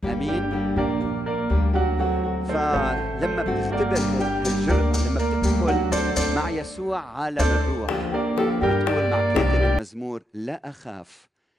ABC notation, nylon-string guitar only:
X:1
M:4/4
L:1/8
Q:1/4=122
K:Gm
V:1 name="Nylon-string guitar"
[D,G,B,DG] [B,DG] [D,G,B,DG] [B,DG] z2 [D,G,B,DG] [B,DG] | [D,A,C^F] [A,CF] [D,A,CF] [A,CF] z2 [D,A,CF] [A,CF] | [D,G,B,DG] [B,DG] [D,G,B,DG] [B,DG] z2 [D,G,B,DG] [B,DG] | [A,CD] [A,CD] z4 [A,CD] z |
[D,F,B,DG] [B,DG] [D,F,B,DG] [B,DG] z2 [D,F,B,DG] [B,DG] |]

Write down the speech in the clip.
أمين؟ فلما بتختبر هالجرأة لما بتدخل مع يسوع عالم الروح. بتقول مع كاتب المزمور لا أخاف